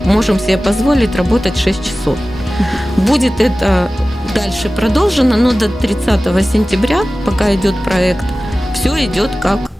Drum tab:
RD |xxxxxxxx|xxxxxxxx|xxxxxxxx|xxxxxxxx|
TB |--x---x-|--x---x-|--x---x-|--x---x-|
SD |--o---o-|--o---o-|--o---o-|--o---o-|
BD |o--ooo--|o--ooo--|o--ooo--|o--ooo--|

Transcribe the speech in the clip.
можем себе позволить работать 6 часов. Будет это дальше продолжено, но до 30 сентября, пока идет проект, все идет как